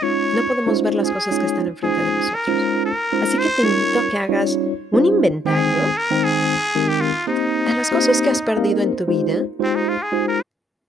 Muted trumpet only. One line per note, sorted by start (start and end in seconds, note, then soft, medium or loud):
0.03 0.80 C#5 medium
1.05 1.59 G#4 medium
1.83 2.36 G#4 medium
2.34 2.85 A#4 medium
2.86 3.40 A#4 medium
3.38 3.65 C5 loud
3.64 4.22 C#5 loud
5.47 5.99 G#4 loud
5.97 6.25 A#4 loud
6.24 6.90 G#4 loud
6.88 7.02 G4 loud
7.01 7.27 F4 medium
7.28 8.79 D#4 medium
9.63 9.77 C4 medium
9.75 9.90 D#4 medium
9.89 10.04 F4 medium
10.03 10.26 G#4 medium
10.28 10.42 A#4 medium